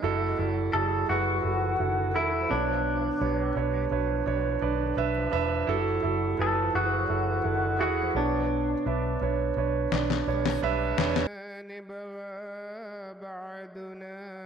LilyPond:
<<
  \new Staff \with { instrumentName = "Clean electric guitar" } { \time 4/4 \key fis \minor \tempo 4 = 85 r4 a'8 fis'4. e'8 d'8~ | d'4 r2. | r4 a'8 fis'4. fis'8 d'8~ | d'4 r2. | }
  \new Staff \with { instrumentName = "Grand piano" } { \time 4/4 \key fis \minor <e' fis' a'>8 <e' fis' a'>8 <e' fis' gis'>8 <e' fis' b'>8 <e' fis' a'>8 <e' fis' a'>8 <e' fis' a'>8 <cis' d' b' cis''>8~ | <cis' d' b' cis''>8 <d' b' cis''>8 <d' b' cis''>8 <d' b' cis''>8 <d' b' cis''>8 <d' b' d''>8 <d' b' e''>8 <d' b' e''>8 | <e' fis' a'>8 <e' fis' a'>8 <e' fis' b'>8 <e' fis' gis'>8 <e' fis' a'>8 <e' fis' a'>8 <e' fis' gis'>8 <d' b' cis''>8~ | <d' b' cis''>8 <d' b' e''>8 <d' b' cis''>8 <d' b' cis''>8 <d' b' d''>8 <d' b' cis''>8 <d' b' e''>8 <d' b' cis''>8 | }
  \new Staff \with { instrumentName = "Grand piano" } { \clef bass \time 4/4 \key fis \minor r2. r8 b,8~ | b,4 r2. | r2. r8 b,8~ | b,4 r2. | }
  \new Staff \with { instrumentName = "Picked electric bass" } { \clef bass \time 4/4 \key fis \minor fis,,8 fis,,8 fis,,8 fis,,8 fis,,8 fis,,8 e,,8 b,,8~ | b,,8 b,,8 b,,8 b,,8 b,,8 b,,8 b,,8 e,,8 | fis,,8 fis,,8 fis,,8 fis,,8 fis,,8 fis,,8 e,,8 b,,8~ | b,,8 b,,8 b,,8 b,,8 b,,8 b,,8 b,,8 e,,8 | }
  \new DrumStaff \with { instrumentName = "Drums" } \drummode { \time 4/4 r4 r4 r4 r4 | r4 r4 r4 r4 | r4 r4 r4 r4 | r4 r4 sn16 sn8 sn16 r8 sn16 sn16 | }
>>